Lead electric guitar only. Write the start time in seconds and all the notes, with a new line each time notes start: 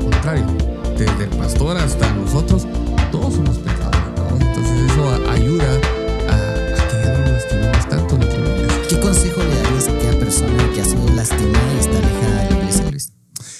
4.41 E4
4.89 G4
5.36 A4
5.84 A4
6.20 A4
6.32 C5
8.22 A#4
8.69 A#4
9.17 A#4
9.53 G4
9.89 A4
10.48 F#4
10.84 F#4
11.08 E4
11.32 F#4
11.55 A3 A4
12.03 G3 G4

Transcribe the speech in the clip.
contrario, desde el pastor hasta nosotros, todos somos pecadores, vamos. Entonces eso ayuda a, a que ya no nos lastimemos tanto dentro de la iglesia. ¿Qué consejo le darías a aquella persona que ha sido lastimada y está alejada de la iglesia, Luis?